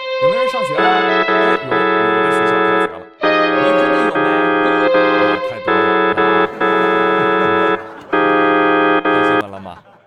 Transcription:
0.00 0.75 C5 medium
0.78 1.22 F#3 loud
0.78 1.22 E4 medium
0.78 1.22 G#4 medium
0.78 1.22 A4 loud
0.78 1.07 F#5 loud
1.09 1.54 E5 medium
1.28 1.55 F#3 loud
1.28 1.55 E4 medium
1.28 1.55 G#4 medium
1.28 1.55 A4 loud
1.71 2.85 F#3 medium
1.71 2.85 E4 medium
1.71 2.85 G#4 medium
1.71 2.85 A4 medium
3.22 4.09 F3 medium
3.22 4.09 D#4 medium
3.22 4.09 G4 medium
3.22 4.09 G#4 loud
3.22 3.50 D#5 loud
3.55 4.00 C#5 medium
4.15 4.87 F3 medium
4.15 4.87 D#4 medium
4.15 4.87 G4 medium
4.15 4.87 G#4 medium
4.75 5.63 C5 medium
4.94 5.34 F3 medium
4.94 5.35 D#4 medium
4.94 5.35 G4 medium
4.94 5.35 G#4 loud
5.67 6.12 F#3 medium
5.67 6.12 E4 medium
5.67 6.12 G#4 medium
5.67 6.12 A4 loud
6.17 6.45 F#3 loud
6.17 6.45 E4 medium
6.17 6.45 G#4 medium
6.17 6.45 A4 loud
6.60 7.75 F#3 medium
6.60 7.75 E4 medium
6.60 7.75 G#4 medium
6.60 7.75 A4 medium
8.13 8.99 F3 medium
8.13 8.99 D#4 medium
8.13 8.99 G4 medium
8.13 8.99 G#4 loud
9.05 9.41 F3 medium
9.05 9.41 D#4 medium
9.05 9.41 G4 medium
9.05 9.41 G#4 loud

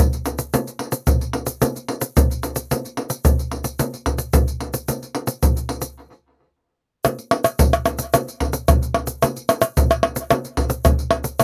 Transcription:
0.13 pandeiro soft
0.13 shaker soft
0.26 pandeiro medium
0.26 shaker medium
0.39 pandeiro medium
0.39 shaker medium
0.54 pandeiro medium
0.54 shaker medium
0.54 surdo medium
0.67 pandeiro soft
0.67 shaker soft
0.79 pandeiro medium
0.92 pandeiro medium
0.92 shaker medium
1.07 pandeiro medium
1.07 shaker medium
1.07 surdo medium
1.21 pandeiro soft
1.21 shaker soft
1.33 pandeiro medium
1.46 pandeiro soft
1.46 shaker medium
1.62 pandeiro medium
1.62 shaker medium
1.62 surdo medium
1.76 pandeiro soft
1.76 shaker soft
1.88 pandeiro medium
2.01 pandeiro medium
2.01 shaker medium
2.17 pandeiro medium
2.17 shaker medium
2.17 surdo medium
2.31 pandeiro soft
2.31 shaker soft
2.43 pandeiro medium
2.43 shaker medium
2.56 pandeiro medium
2.56 shaker medium
2.71 pandeiro medium
2.71 shaker medium
2.71 surdo medium
2.85 pandeiro soft
2.85 shaker soft
2.97 pandeiro medium
3.10 pandeiro medium
3.10 shaker medium
3.25 pandeiro medium
3.25 shaker medium
3.25 surdo medium
3.39 pandeiro soft
3.39 shaker soft
3.52 pandeiro medium
3.64 pandeiro medium
3.64 shaker medium
3.79 pandeiro medium
3.79 shaker medium
3.79 surdo medium
3.94 pandeiro soft
3.94 shaker soft
4.06 pandeiro medium
4.06 surdo medium
4.18 pandeiro medium
4.18 shaker medium
4.33 pandeiro medium
4.33 shaker medium
4.33 surdo medium
4.48 pandeiro soft
4.48 shaker soft
4.61 pandeiro medium
4.74 pandeiro medium
4.74 shaker medium
4.88 pandeiro medium
4.88 shaker medium
4.88 surdo medium
5.03 pandeiro soft
5.03 shaker soft
5.15 pandeiro medium
5.27 pandeiro medium
5.27 shaker medium
5.43 pandeiro medium
5.43 shaker medium
5.43 surdo medium
5.57 pandeiro soft
5.57 shaker soft
5.69 pandeiro medium
5.82 pandeiro soft
5.82 shaker medium
7.05 pandeiro medium
7.05 tamborim medium
7.05 shaker medium
7.05 surdo medium
7.19 pandeiro soft
7.19 shaker soft
7.31 pandeiro medium
7.31 tamborim medium
7.44 pandeiro medium
7.44 tamborim medium
7.44 shaker medium
7.59 pandeiro medium
7.59 shaker medium
7.59 surdo loud
7.73 pandeiro soft
7.73 tamborim medium
7.73 shaker soft
7.86 pandeiro medium
7.86 tamborim medium
7.86 shaker medium
7.99 pandeiro medium
7.99 shaker medium
8.14 pandeiro medium
8.14 tamborim medium
8.14 shaker medium
8.14 surdo medium
8.28 pandeiro soft
8.28 shaker soft
8.40 pandeiro medium
8.40 surdo medium
8.53 pandeiro medium
8.53 shaker medium
8.68 pandeiro medium
8.68 tamborim medium
8.68 shaker medium
8.68 surdo loud
8.83 pandeiro soft
8.83 shaker soft
8.94 pandeiro medium
8.94 tamborim medium
9.07 pandeiro medium
9.07 shaker medium
9.22 pandeiro medium
9.22 tamborim medium
9.22 shaker medium
9.22 surdo medium
9.37 pandeiro soft
9.37 shaker soft
9.49 pandeiro medium
9.49 tamborim medium
9.49 shaker medium
9.62 pandeiro medium
9.62 tamborim medium
9.62 shaker medium
9.77 pandeiro medium
9.77 shaker medium
9.77 surdo medium
9.91 pandeiro soft
9.91 tamborim medium
9.91 shaker soft
10.03 pandeiro medium
10.03 tamborim medium
10.16 pandeiro medium
10.16 shaker medium
10.30 pandeiro medium
10.30 tamborim medium
10.30 shaker medium
10.30 surdo medium
10.45 pandeiro soft
10.45 shaker soft
10.57 pandeiro medium
10.57 surdo medium
10.70 pandeiro medium
10.70 shaker medium
10.85 pandeiro medium
10.85 tamborim medium
10.85 shaker medium
10.85 surdo loud
10.99 pandeiro soft
10.99 shaker soft
11.11 pandeiro medium
11.11 tamborim medium
11.24 pandeiro medium
11.24 shaker medium
11.40 pandeiro medium
11.40 tamborim medium
11.40 shaker medium
11.40 surdo medium

